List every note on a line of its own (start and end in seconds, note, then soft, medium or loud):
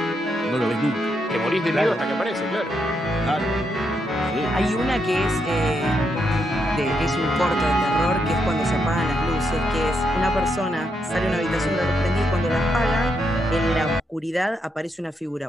0.00 0.12 E3 medium
0.00 0.50 E4 medium
0.00 0.12 G#4 medium
0.25 0.47 G#3 medium
0.25 0.40 C#5 medium
0.42 0.57 B4 medium
0.59 1.19 A3 medium
0.59 0.74 C#4 medium
0.59 0.81 A4 medium
0.76 0.92 D4 medium
0.93 1.09 E4 medium
0.93 1.15 G#4 loud
1.11 1.26 F#4 medium
1.28 1.50 F#3 medium
1.28 1.89 E4 medium
1.28 1.50 A4 loud
1.63 1.85 G#3 medium
1.63 1.78 B4 medium
1.80 1.96 C#5 medium
1.97 2.19 A3 medium
1.97 2.20 C#4 medium
1.97 2.58 A4 medium
2.32 2.55 F#3 medium
2.32 2.48 D4 medium
2.51 2.66 E4 medium
2.68 2.90 C#2 medium
2.68 2.90 C#3 medium
2.68 3.29 E3 medium
2.68 2.90 G4 medium
2.68 3.28 E5 medium
3.03 3.25 A1 medium
3.03 3.25 A2 medium
3.03 3.19 B4 medium
3.20 3.36 A4 medium
3.37 3.59 B1 medium
3.37 3.59 B2 medium
3.37 3.59 G3 medium
3.37 3.60 G4 medium
3.37 3.98 E5 medium
3.72 3.94 C#2 medium
3.72 3.94 C#3 medium
3.72 3.94 A3 medium
3.72 3.88 F#4 medium
3.90 4.05 E4 medium
4.07 4.29 D2 medium
4.07 4.29 D3 medium
4.07 4.29 F#3 medium
4.07 4.29 D4 medium
4.07 4.67 F#5 medium
4.42 4.64 B1 medium
4.42 4.64 B2 medium
4.42 4.64 G#3 medium
4.42 4.57 G#4 medium
4.61 4.74 F#4 medium
4.76 4.98 A1 medium
4.76 4.98 A2 medium
4.76 4.98 A3 medium
4.76 5.36 F#4 medium
4.76 5.96 F#5 medium
5.12 5.34 G#1 medium
5.12 5.34 G#2 medium
5.12 5.27 C#4 medium
5.30 5.45 B3 medium
5.47 5.69 A1 medium
5.47 5.69 A2 medium
5.47 5.69 A3 medium
5.47 5.69 C#4 medium
5.81 6.04 B1 medium
5.81 6.03 B2 medium
5.81 5.97 G#3 medium
5.81 6.03 D#4 medium
5.98 6.14 F#3 medium
6.15 6.37 G#1 medium
6.15 6.37 G#2 medium
6.15 6.37 E3 medium
6.15 6.75 E4 medium
6.15 6.75 G#5 medium
6.50 6.72 F#1 medium
6.50 6.72 F#2 medium
6.50 6.66 A3 medium
6.67 6.82 G#3 medium
6.84 7.06 F1 medium
6.84 7.06 F2 medium
6.84 8.05 C#4 medium
6.84 8.05 G#4 medium
6.84 7.45 F5 medium
7.20 7.35 D2 loud
7.20 7.35 D3 medium
7.37 7.52 C#2 loud
7.37 7.52 C#3 medium
7.54 7.77 B1 loud
7.54 7.76 B2 loud
7.54 8.15 G#5 medium
7.90 8.05 A1 medium
7.90 8.05 A2 medium
8.07 8.22 G#1 medium
8.07 8.23 G#2 medium
8.25 8.47 F#1 medium
8.25 8.47 F#2 medium
8.25 8.86 A3 medium
8.25 8.86 A4 medium
8.25 8.86 F#5 medium
8.60 8.76 B1 medium
8.60 8.76 B2 medium
8.78 8.93 A1 medium
8.78 8.93 A2 medium
8.96 10.48 E1 medium
8.96 10.48 E2 medium
8.96 9.18 C#4 medium
8.96 10.48 G#4 medium
8.96 10.48 G#5 medium
9.32 9.47 B3 medium
9.49 9.64 A3 medium
9.65 9.88 G#3 medium
10.02 10.24 C#4 medium
10.37 10.59 B3 medium
10.74 10.89 A3 medium
10.91 11.06 G#3 medium
11.09 11.31 A1 medium
11.09 11.31 A2 medium
11.09 11.30 A3 medium
11.09 12.29 A4 medium
11.09 11.24 C#5 medium
11.26 11.41 B4 medium
11.43 11.65 G#1 medium
11.43 11.65 G#2 medium
11.43 11.59 E4 medium
11.43 11.58 C#5 medium
11.60 11.75 D4 medium
11.60 12.35 D5 medium
11.80 12.39 F#1 medium
11.80 12.39 F#2 medium
11.80 12.01 C#4 medium
12.14 12.29 B3 medium
12.32 12.46 A3 medium
12.49 13.08 E1 medium
12.49 13.08 E2 medium
12.49 12.70 G#3 loud
12.49 13.08 B4 medium
12.49 13.08 E5 medium
12.84 12.98 C#4 medium
13.00 13.15 B3 loud
13.17 13.77 A1 medium
13.17 13.77 A2 medium
13.17 13.39 A3 medium
13.17 13.39 C#5 medium
13.34 13.49 D5 medium
13.51 13.73 G#3 loud
13.51 14.00 B4 medium
13.51 13.66 E5 medium
13.69 13.84 F#5 medium
13.86 14.00 F#1 medium
13.86 14.00 F#2 medium
13.86 14.00 A3 loud
13.86 14.00 E5 medium